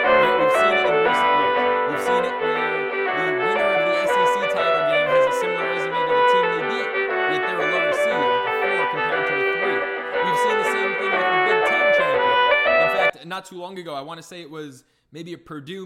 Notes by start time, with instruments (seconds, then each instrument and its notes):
0.03 twelve-string acoustic guitar D2 A2 F#3 A3 D4 F#4, cello D2, fiddle C5, bouzouki C5, flute C5
0.23 fiddle B4, flute B4
0.36 cello D2, twelve-string acoustic guitar F#3 A3 D4 F#4, bouzouki C5, fiddle C5
0.41 flute C5
0.52 twelve-string acoustic guitar D2 A2 F#3 A3 D4 F#4, cello D2, bouzouki E5, fiddle E5, flute E5
0.72 fiddle D5, bouzouki D5
0.84 twelve-string acoustic guitar F#3 D4, fiddle A4 B4
0.89 cello D2, twelve-string acoustic guitar A3 F#4, bouzouki A4, flute A4
1.04 twelve-string acoustic guitar G2 D3 G3 A3 B3 D4, cello G2, bouzouki B4, fiddle B4, flute B4
1.39 cello G2, twelve-string acoustic guitar G3 A3 B3 D4
1.54 twelve-string acoustic guitar G2 D3 G3 A3 B3 D4, cello G2
1.89 cello G2, twelve-string acoustic guitar G3 A3 B3 D4
2.05 twelve-string acoustic guitar G2 D3 G3 A3 B3 D4, fiddle B4, flute B4
2.18 fiddle C5
2.23 twelve-string acoustic guitar G3 A3 B3 D4
2.30 flute B4, fiddle B4
2.40 twelve-string acoustic guitar G3 A3 B3 D4, flute A4, fiddle A4
2.55 twelve-string acoustic guitar G2 D3 G3 A3 B3 D4, flute G4, fiddle G4
2.72 twelve-string acoustic guitar G3 A3 B3 D4
2.89 twelve-string acoustic guitar G3 A3 B3 D4, fiddle G4, flute G4
3.06 twelve-string acoustic guitar D2 A2 F#3 A3 D4 E4, fiddle F#4, flute F#4
3.24 twelve-string acoustic guitar F#3 A3 D4 E4
3.40 twelve-string acoustic guitar F#3 A3 D4 E4, fiddle A4, flute A4
3.56 twelve-string acoustic guitar D2 A2 F#3 A3 D4 E4, fiddle D5, flute D5
3.75 twelve-string acoustic guitar F#3 A3 D4 E4
3.92 twelve-string acoustic guitar F#3 A3 D4 E4
4.07 twelve-string acoustic guitar D2 A2 D3 G3 B3 D4, fiddle B4, flute B4
4.24 twelve-string acoustic guitar D3 G3 B3 D4
4.40 twelve-string acoustic guitar D3 G3 B3 D4, fiddle D5, flute D5
4.57 twelve-string acoustic guitar D2 A2 D3 G3 B3 D4, fiddle E5, flute E5
4.75 twelve-string acoustic guitar D3 G3 B3 D4
4.92 twelve-string acoustic guitar D3 G3 B3 D4, fiddle D5, flute D5
5.08 twelve-string acoustic guitar C3 E3 G3 C4 D4, fiddle C5, flute C5
5.23 flute C5
5.27 twelve-string acoustic guitar E3 G3 C4 D4, fiddle B4, flute B4
5.41 twelve-string acoustic guitar E3 G3, fiddle A4, flute A4
5.46 twelve-string acoustic guitar C4 D4
5.58 twelve-string acoustic guitar C3 E3 G3 C4, flute G4, fiddle G4
5.63 twelve-string acoustic guitar D4
5.76 twelve-string acoustic guitar E3 G3 C4 D4
5.91 twelve-string acoustic guitar E3 G3 C4, fiddle B4, flute B4
5.96 twelve-string acoustic guitar D4
6.08 twelve-string acoustic guitar G3 A3 B3 D4, fiddle B4, flute B4
6.27 twelve-string acoustic guitar G3 A3 B3 D4
6.42 twelve-string acoustic guitar G3 A3 B3 D4, fiddle A4, flute A4
6.58 twelve-string acoustic guitar G3 A3 B3 D4, fiddle G4, flute G4
6.77 twelve-string acoustic guitar G3 A3 B3 D4
6.93 twelve-string acoustic guitar G3 A3 B3 D4, fiddle G4, flute G4
7.08 twelve-string acoustic guitar D2 A2 E3 A3 D4 F#4, fiddle F#4, flute F#4
7.27 twelve-string acoustic guitar E3 A3 D4 F#4
7.42 twelve-string acoustic guitar E3 A3 D4 F#4, fiddle A4
7.46 flute A4
7.59 twelve-string acoustic guitar D2 A2 E3 A3 D4 F#4, fiddle D5, flute D5
7.75 twelve-string acoustic guitar E3 A3 D4, fiddle D5 E5
7.79 twelve-string acoustic guitar F#4, flute D5
7.92 twelve-string acoustic guitar E3 A3, fiddle C5 D5, flute D5
7.96 twelve-string acoustic guitar D4 F#4
8.09 twelve-string acoustic guitar D2 A2 D3 G3 B3 G4, fiddle B4, flute B4
8.28 twelve-string acoustic guitar D3 G3 B3 G4
8.44 twelve-string acoustic guitar D3 G3 B3 G4, flute A4, fiddle A4
8.61 twelve-string acoustic guitar D2 A2 D3 G3 B3 G4, flute G4, fiddle G4
8.79 twelve-string acoustic guitar D3 G3 B3 G4, fiddle B4
8.95 twelve-string acoustic guitar D3 G3 B3 G4, fiddle A4, flute A4
9.10 twelve-string acoustic guitar G2 D3 E3 G3 B3 D4, fiddle G4, flute G4
9.30 twelve-string acoustic guitar E3 G3 B3 D4
9.45 twelve-string acoustic guitar E3 G3 B3 D4
9.61 twelve-string acoustic guitar G2 D3 E3 G3 B3 D4
9.79 twelve-string acoustic guitar E3 G3 B3 D4
9.95 twelve-string acoustic guitar E3 G3 B3 D4
10.12 twelve-string acoustic guitar G3 A3 B3 D4, bouzouki B4, flute B4, fiddle B4
10.29 twelve-string acoustic guitar G3 A3 B3, bouzouki B4, flute B4
10.34 twelve-string acoustic guitar D4
10.47 twelve-string acoustic guitar G3 A3 B3 D4, flute A4, bouzouki A4, fiddle A4
10.63 twelve-string acoustic guitar G3 A3 B3 D4, flute G4, fiddle G4
10.76 bouzouki G4
10.81 twelve-string acoustic guitar G3 A3 B3 D4
10.96 twelve-string acoustic guitar G3 A3 B3 D4, bouzouki G4, flute G4
11.02 fiddle G4
11.11 twelve-string acoustic guitar D2 A2 F#3 A3 D4 E4, flute F#4
11.16 fiddle F#4
11.30 twelve-string acoustic guitar F#3 A3 D4 E4
11.44 twelve-string acoustic guitar F#3 A3 D4 E4, flute A4
11.49 bouzouki A4, fiddle A4
11.61 twelve-string acoustic guitar D2 A2 F#3 A3 D4 E4, flute D5, bouzouki D5
11.67 fiddle D5
11.79 twelve-string acoustic guitar F#3 A3 D4 E4
11.95 twelve-string acoustic guitar F#3 A3 D4 E4, bouzouki C5, flute C5
12.00 fiddle C5
12.13 twelve-string acoustic guitar D2 A2 D3 G3 B3 D4, flute B4, bouzouki B4
12.17 fiddle B4
12.30 twelve-string acoustic guitar D3 G3 B3 D4
12.46 twelve-string acoustic guitar D3 G3 B3 D4, bouzouki D5, flute D5
12.51 fiddle D5
12.64 twelve-string acoustic guitar D2 A2 D3 G3 B3 D4, bouzouki E5, flute E5, fiddle E5
12.81 twelve-string acoustic guitar D3 G3 B3 D4
12.96 twelve-string acoustic guitar D3 G3 B3 D4, bouzouki D5, flute D5
13.01 fiddle D5